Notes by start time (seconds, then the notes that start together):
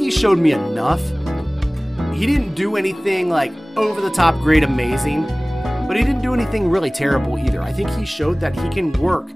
Already playing: F#4
0.16 kick, cross-stick, closed hi-hat
0.34 closed hi-hat
0.52 B3 C#4 D#4 F#4 G#4 B4, closed hi-hat
0.89 C#2, closed hi-hat
1.08 closed hi-hat
1.26 E3 B3 D#4 E4 G#4, closed hi-hat
1.45 C#2
1.62 B1, kick, cross-stick, closed hi-hat
1.81 closed hi-hat
1.98 E2 E3 B3 D#4 E4 G#4, closed hi-hat
2.36 kick, crash
2.91 A#3 F#4
3.09 G#3 E4
3.27 E3 C#4
3.82 F#4 B4 F#5 B5, crash
4.00 closed hi-hat
4.18 B1 B3 C#4 D#4 F#4 G#4 A#5, closed hi-hat
4.54 A#1 G#5, kick, cross-stick, closed hi-hat
4.74 closed hi-hat
4.91 A#1 B3 C#4 D#4 F#4 G#4, closed hi-hat
5.28 B1 F#5, closed hi-hat
5.47 closed hi-hat
5.64 A#1 B3 C#4 D#4 F#4 G#4, closed hi-hat
5.84 closed hi-hat
6.01 G#1, kick, cross-stick, closed hi-hat
6.19 closed hi-hat
6.37 B3 C#4 D#4 F#4 G#4 E5, open hi-hat
6.56 closed hi-hat
6.74 E4 G#5 D#6, closed hi-hat
6.93 closed hi-hat
7.10 C#2 E3 B3 D#4 E4 G#4, closed hi-hat
7.47 B1, kick, cross-stick, closed hi-hat
7.66 closed hi-hat
7.83 B1 E3 B3 D#4 E4 G#4, closed hi-hat
8.03 closed hi-hat
8.21 F#1 E4 C#5 G#5, closed hi-hat
8.40 closed hi-hat
8.57 F#1 B3 C#4 E4 G#4, closed hi-hat
8.76 closed hi-hat
8.94 E1, kick, cross-stick, closed hi-hat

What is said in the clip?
he showed me enough. He didn't do anything like over the top great, amazing, but he didn't do anything really terrible either. I think he showed that he can work